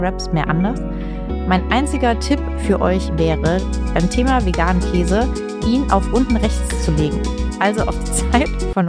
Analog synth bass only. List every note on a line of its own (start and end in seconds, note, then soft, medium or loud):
0.00 1.26 F#1 medium
1.29 3.43 C#2 medium
3.46 3.88 B1 loud
3.86 4.07 F#1 medium
4.14 4.49 B1 loud
4.54 4.89 B1 medium
4.94 5.15 B1 medium
5.21 5.31 B1 loud
5.62 6.04 B1 loud
6.02 6.23 F#1 medium
6.30 6.65 B1 loud
6.70 7.05 B1 loud
7.11 7.31 B1 medium
7.38 7.48 B1 loud
7.78 8.21 F#1 loud
8.19 8.40 C#2 loud
8.46 8.73 F#1 loud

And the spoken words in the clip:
Wraps mehr anders. Mein einziger Tipp für euch wäre, beim Thema veganen Käse, ihn auf unten rechts zu legen. Also auf die Zeit von